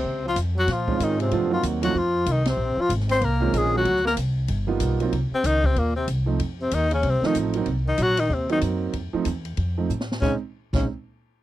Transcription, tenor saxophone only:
X:1
M:4/4
L:1/8
Q:"Swing" 1/4=189
K:Bbm
V:1 name="Tenor saxophone"
C F z G F2 E C- | C F z G F2 E C- | C F z c B2 A G- | G ^A z6 |
z C E C B, C z2 | z C E D C E z2 | z E G E C E z2 | z8 |
D z2 D z4 |]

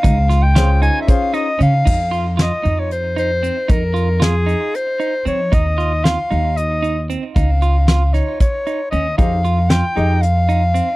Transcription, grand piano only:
X:1
M:7/8
L:1/8
Q:1/4=115
K:Fm
V:1 name="Grand piano"
z2 [DFAc]2 [DFAc] z2 | z6 z | z6 z | z6 z |
z6 z | [EGAc] z2 [EGAe] z3 |]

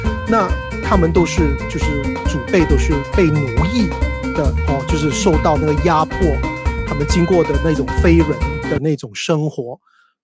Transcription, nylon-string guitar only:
X:1
M:4/4
L:1/8
Q:"Swing 16ths" 1/4=137
K:Bb
V:1 name="Nylon-string guitar"
A, C z A, B, C B, A, | B, C D C B, C B, A, | A, C D C B, C B, A, | B, C D C B, E B, A, |
A, C D C B, G, B, A, |]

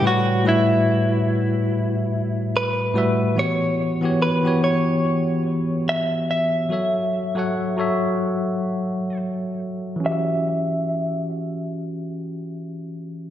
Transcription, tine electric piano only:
X:1
M:4/4
L:1/16
Q:"Swing 16ths" 1/4=72
K:Edor
V:1 name="Tine electric piano"
[A,,G,FBc] z [A,,G,FBe]4- [A,,G,FBe] z6 z [A,,G,FBe] z | [E,B,FGc]2 z [E,B,FGc] z [E,B,FGc]4- [E,B,FGc] z6 | [F,FAce]2 z [F,FAcf] z [F,FAce]4- [F,FAce] z6 | [E,CFGe]16 |]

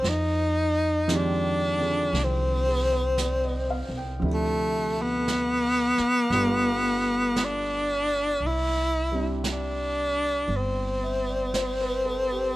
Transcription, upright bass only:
X:1
M:4/4
L:1/8
Q:"Swing" 1/4=57
K:C
V:1 name="Upright bass" clef=bass
F,,4 C,,3 C,, | D,,3 z G,,,4 | C,,4 G,,,4 |]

